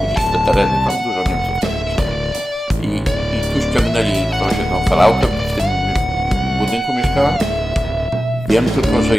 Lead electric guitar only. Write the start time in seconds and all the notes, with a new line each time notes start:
0.00 E5
0.17 A5
0.89 F#5
1.63 E5
1.99 D5
3.07 D5
3.79 E5
4.33 F#5
4.49 F#5
5.21 D5
5.40 D5
5.60 F#5
7.41 E5
8.84 D5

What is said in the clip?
gdzieś w te tereny, tam dużo Niemców też mieszkało. I, I tu ściągnęli właśnie tą felałkę, w tym budynku mieszkała. Wiem tylko, że